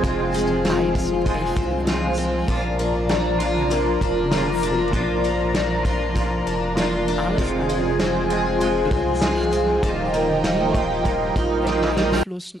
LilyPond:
<<
  \new Staff \with { instrumentName = "Analog synth pad" } { \time 4/4 \key f \dorian \tempo 4 = 98 << { <aes' c'' aes''>1 | <bes' d'' bes''>1~ | <bes' d'' bes''>1 | <aes' c'' aes''>1 |
<bes' ees'' g''>1 | } \\ { f'1~ | f'1~ | f'1 | f'1~ |
f'1 | } >> }
  \new Staff \with { instrumentName = "Twelve-string acoustic guitar" } { \time 4/4 \key f \dorian <f aes c' f'>8 aes8 c'8 f'8 aes8 c'8 f'8 c'8 | f8 bes8 d'8 f'8 bes8 d'8 f'8 d'8 | f8 bes8 d'8 f'8 bes8 d'8 f'8 d'8 | f8 aes8 c'8 aes'8 aes8 c'8 aes'8 c'8 |
f8 bes8 ees'8 g'8 bes8 ees'8 g'8 ees'8 | }
  \new Staff \with { instrumentName = "Clean electric guitar" } { \time 4/4 \key f \dorian <f, c f aes c' f'>2 <f aes c' f'>4 <f aes c' f'>4 | <bes, f bes d' f'>4. <bes d' f'>8 <f bes d' f'>4 <f bes d' f'>4 | <bes, f bes d' f'>4. <bes d' f'>8 <f bes d' f'>4 <f bes d' f'>4 | <f, c f aes c' f'>4. <f aes c' f'>8 <f aes c' f'>4 <f aes c' f'>4 |
<ees g bes ees' f'>4. <bes ees' f'>8 <g bes ees' f'>4 <g bes ees' f'>4 | }
  \new Staff \with { instrumentName = "Sub bass" } { \clef bass \time 4/4 \key f \dorian f,,2~ f,,8 c,4. | bes,,2~ bes,,8 f,,4. | bes,,2~ bes,,8 f,,4. | f,,2~ f,,8 c,4. |
ees,,2~ ees,,8 bes,,4. | }
  \new DrumStaff \with { instrumentName = "Drums" } \drummode { \time 4/4 <hh bd>8 hh8 <hh sn>8 <hh bd>8 <hh bd>8 <hh bd>8 <hh sn>8 hh8 | <hh bd>8 hh8 <hh sn>8 hh8 hh8 <hh bd>8 <hh sn>8 hh8 | <hh bd>8 hh8 <hh sn>8 <hh bd>8 <hh bd>8 hh8 <hh sn>8 hh8 | <hh bd>8 hh8 <hh sn>8 hh8 hh8 <hh bd>8 <hh sn>8 hh8 |
<hh bd>8 hh8 <hh sn>8 <hh bd>8 <hh bd>8 <hh bd>8 sn16 sn16 sn16 sn16 | }
>>